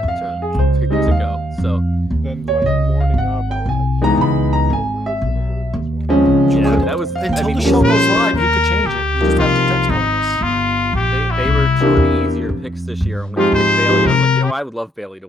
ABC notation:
X:1
M:4/4
L:1/8
Q:"Swing" 1/4=116
K:Dblyd
V:1 name="Muted trumpet"
z8 | z8 | z8 | z6 c2 |
[K:Eb] B2 G2 F2 E2 | F2 G _F4 z | z3 F c2 B A |]
V:2 name="Grand piano"
f A c e f3 z | z d e f _g =g a b | _c' b a _f3 z2 | z A c f g z3 |
[K:Eb] z8 | z8 | z8 |]
V:3 name="Grand piano"
z3 [G,A,CE] z4 | z6 z [_F,A,_CE]- | [_F,A,_CE]2 z4 z [=F,A,=CD]- | [F,A,CD]2 z3 [F,G,B,D]3 |
[K:Eb] z3 [F,G,B,CE]3 z2 | z4 z [=E,B,CDG]3 | z3 [F,A,CEG]2 [F,A,CEG] z2 |]
V:4 name="Upright bass" clef=bass
F,,2 D,,2 E,,2 F,,2 | E,,2 D,,2 A,,,2 C,,2 | D,,2 A,,,2 _C,,2 E,,2 | D,,2 F,,2 E,,2 B,, z |
[K:Eb] E,,2 D,,2 C,,2 A,,,2 | G,,,2 B,,,2 C,,2 =E,,2 | F,,2 G,,2 A,,2 C,2 |]